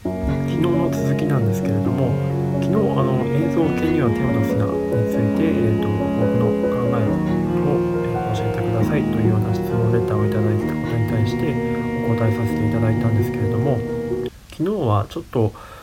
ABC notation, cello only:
X:1
M:4/4
L:1/8
Q:1/4=67
K:F#
V:1 name="Cello" clef=bass
A,2 G, F, E, F, G, A, | B, A, G,6 | F, E,3 G, F, E, G, | A,8 |]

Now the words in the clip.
昨日の続きなんですけれども昨日あの映像系には手を出すなについて、えーと、僕の考えを、えー、教えてくださいというような質問レターを頂いただいたことに対してお答えさせていただいたんですけれども昨日はちょっと